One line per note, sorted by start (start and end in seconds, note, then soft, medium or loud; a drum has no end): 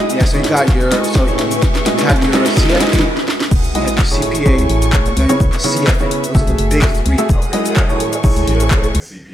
0.00 0.18 G#3 medium
0.00 0.18 E4 medium
0.00 0.18 F#4 medium
0.00 0.43 G#4 medium
0.00 3.04 B4 medium
0.00 0.18 D#5 medium
0.00 0.43 E5 medium
0.00 0.44 E5 medium
0.00 0.43 F#5 medium
0.00 0.44 G#5 medium
0.00 0.43 D#6 medium
0.00 riser medium
0.10 closed hi-hat soft
0.10 shaker medium
0.21 kick loud
0.21 snare medium
0.21 closed hi-hat soft
0.21 shaker soft
0.27 closed hi-hat medium
0.33 0.54 G#2 medium
0.33 0.54 G#3 medium
0.33 0.54 E4 medium
0.33 0.54 G#4 medium
0.33 0.54 C#5 medium
0.33 shaker soft
0.44 1.38 A4 medium
0.44 1.38 G#5 medium
0.44 2.55 C#6 loud
0.44 snare medium
0.44 open hi-hat loud
0.57 3.04 G#5 loud
0.57 closed hi-hat soft
0.57 shaker medium
0.64 3.04 E5 loud
0.68 kick loud
0.68 snare medium
0.68 closed hi-hat medium
0.68 shaker medium
0.81 shaker soft
0.91 1.13 G#3 medium
0.91 1.12 E4 medium
0.91 1.13 F#4 medium
0.91 1.12 D#5 medium
0.91 snare medium
0.91 open hi-hat loud
1.04 closed hi-hat soft
1.04 shaker medium
1.15 kick loud
1.15 snare medium
1.15 closed hi-hat medium
1.15 shaker medium
1.28 1.48 A2 medium
1.28 1.48 A3 medium
1.28 1.48 E4 medium
1.28 1.48 G#4 medium
1.28 1.48 C#5 medium
1.28 shaker soft
1.39 2.95 C#4 medium
1.39 2.56 B4 medium
1.39 2.56 E5 medium
1.39 snare medium
1.39 open hi-hat loud
1.51 closed hi-hat medium
1.51 shaker medium
1.62 kick loud
1.62 snare medium
1.62 closed hi-hat medium
1.62 noise sweep medium
1.62 shaker soft
1.75 snare medium
1.75 shaker soft
1.86 2.07 G#3 medium
1.86 2.07 E4 medium
1.86 2.07 F#4 medium
1.86 2.07 D#5 medium
1.86 snare medium
1.86 open hi-hat loud
1.99 snare medium
1.99 closed hi-hat soft
1.99 shaker medium
2.10 kick loud
2.10 snare medium
2.10 closed hi-hat soft
2.10 shaker medium
2.16 closed hi-hat medium
2.22 snare medium
2.22 shaker soft
2.33 2.54 G#3 medium
2.33 2.54 E4 medium
2.33 2.54 F#4 medium
2.33 2.54 D#5 medium
2.33 snare loud
2.33 open hi-hat loud
2.46 snare medium
2.46 closed hi-hat soft
2.46 shaker medium
2.57 2.78 G#3 medium
2.57 2.78 E4 medium
2.57 2.78 F#4 medium
2.57 3.04 A4 medium
2.57 2.78 D#5 medium
2.57 3.04 F#5 medium
2.57 3.04 G#5 medium
2.57 3.04 E6 medium
2.57 kick loud
2.57 snare loud
2.57 closed hi-hat medium
2.57 shaker medium
2.63 snare medium
2.69 snare medium
2.69 shaker soft
2.75 snare medium
2.80 3.01 G#3 medium
2.80 3.01 E4 medium
2.80 3.01 F#4 medium
2.80 3.01 D#5 loud
2.80 snare loud
2.80 open hi-hat loud
2.87 snare medium
2.93 kick medium
2.93 snare medium
2.93 closed hi-hat soft
2.93 shaker medium
2.99 snare medium
3.17 snare medium
3.28 snare medium
3.40 snare medium
3.51 3.61 E1 loud
3.51 4.21 G#4 medium
3.51 4.21 F#5 medium
3.51 4.21 D#6 medium
3.51 kick loud
3.51 crash medium
3.51 sub drop medium
3.51 shaker medium
3.64 closed hi-hat soft
3.64 shaker soft
3.75 3.96 G#3 medium
3.75 3.96 E4 medium
3.75 3.96 F#4 medium
3.75 3.96 D#5 medium
3.75 open hi-hat loud
3.88 closed hi-hat medium
3.88 shaker medium
3.98 kick loud
3.98 clap loud
3.98 shaker medium
4.11 4.32 A2 medium
4.11 4.32 A3 medium
4.11 4.32 E4 medium
4.11 4.32 G#4 medium
4.11 4.32 C#5 medium
4.11 shaker soft
4.22 5.16 A3 medium
4.22 5.16 G#5 medium
4.22 6.33 C#6 medium
4.22 open hi-hat medium
4.35 closed hi-hat medium
4.35 shaker medium
4.46 4.55 A1 loud
4.46 4.90 A2 medium
4.46 4.90 A3 medium
4.46 4.90 E4 medium
4.46 4.90 G#4 medium
4.46 4.90 C#5 loud
4.46 kick loud
4.46 shaker medium
4.58 4.67 C#2 loud
4.58 closed hi-hat medium
4.58 shaker soft
4.70 5.12 A1 medium
4.70 open hi-hat loud
4.82 closed hi-hat medium
4.82 shaker medium
4.93 5.07 A3 medium
4.93 5.07 E4 medium
4.93 5.07 G#4 medium
4.93 5.07 C#5 medium
4.93 kick loud
4.93 clap loud
4.93 shaker medium
5.06 closed hi-hat medium
5.06 shaker soft
5.17 5.26 C#2 medium
5.17 6.34 B4 medium
5.17 7.27 E5 medium
5.17 open hi-hat medium
5.29 5.42 C#3 medium
5.29 5.42 B3 medium
5.29 5.42 E4 medium
5.29 5.42 G#4 medium
5.29 5.42 C#5 loud
5.29 closed hi-hat medium
5.29 shaker medium
5.40 5.50 C#2 loud
5.40 kick loud
5.40 shaker soft
5.53 clap soft
5.53 closed hi-hat soft
5.53 shaker soft
5.64 5.85 C#3 medium
5.64 5.85 B3 medium
5.64 5.85 E4 medium
5.64 5.85 G#4 medium
5.64 5.85 C#5 medium
5.64 open hi-hat loud
5.77 closed hi-hat medium
5.77 shaker medium
5.87 kick loud
5.87 clap loud
5.87 shaker medium
6.00 6.21 C#3 medium
6.00 6.21 B3 medium
6.00 6.21 E4 medium
6.00 6.21 G#4 medium
6.00 6.21 C#5 medium
6.00 shaker soft
6.11 open hi-hat loud
6.24 closed hi-hat medium
6.24 shaker medium
6.35 6.44 F#1 loud
6.35 6.79 A3 medium
6.35 6.79 F#4 medium
6.35 7.98 G#4 medium
6.35 6.79 G#4 medium
6.35 6.79 E5 loud
6.35 kick loud
6.35 shaker medium
6.47 6.56 B1 loud
6.47 closed hi-hat medium
6.47 shaker soft
6.58 7.01 F#1 medium
6.58 open hi-hat loud
6.71 closed hi-hat medium
6.71 shaker medium
6.82 6.96 A3 medium
6.82 6.96 F#4 medium
6.82 6.96 G#4 medium
6.82 6.96 E5 loud
6.82 kick loud
6.82 clap loud
6.82 shaker medium
6.95 closed hi-hat medium
6.95 shaker soft
7.06 7.15 C#2 medium
7.06 open hi-hat medium
7.18 7.28 A3 loud
7.18 7.28 F#4 medium
7.18 7.28 G#4 medium
7.18 7.28 E5 loud
7.18 closed hi-hat medium
7.18 shaker medium
7.29 7.39 E1 loud
7.29 7.99 F#5 medium
7.29 7.99 D#6 medium
7.29 kick loud
7.29 shaker medium
7.42 closed hi-hat soft
7.42 shaker soft
7.53 7.74 G#3 medium
7.53 7.74 E4 medium
7.53 7.74 F#4 medium
7.53 7.74 D#5 medium
7.53 open hi-hat loud
7.66 closed hi-hat medium
7.66 shaker medium
7.76 kick loud
7.76 clap loud
7.76 shaker medium
7.89 8.10 A2 medium
7.89 8.10 A3 medium
7.89 8.10 E4 medium
7.89 8.10 G#4 medium
7.89 8.10 C#5 medium
7.89 shaker soft
8.00 8.94 A3 medium
8.00 8.94 G#5 medium
8.00 9.00 C#6 medium
8.00 open hi-hat loud
8.13 closed hi-hat medium
8.13 shaker medium
8.24 8.33 A1 loud
8.24 8.68 A2 medium
8.24 8.68 A3 medium
8.24 8.68 E4 medium
8.24 8.68 G#4 medium
8.24 8.68 C#5 loud
8.24 kick loud
8.24 shaker medium
8.36 8.45 C#2 medium
8.36 closed hi-hat medium
8.36 shaker soft
8.47 8.90 A1 medium
8.47 open hi-hat loud
8.60 closed hi-hat medium
8.60 shaker medium
8.71 8.85 A3 medium
8.71 8.85 E4 medium
8.71 8.85 G#4 medium
8.71 8.85 C#5 medium
8.71 kick loud
8.71 clap loud
8.71 shaker medium
8.84 closed hi-hat medium
8.84 shaker soft
8.95 9.00 C#2 medium
8.95 9.00 B4 medium
8.95 9.00 E5 medium
8.95 open hi-hat loud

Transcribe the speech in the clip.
Yeah. So you got your so you you have your CFP, you have your CPA, and then the CFA. Those are the big three. Okay. Yeah, I knew about the CFA and the CPA.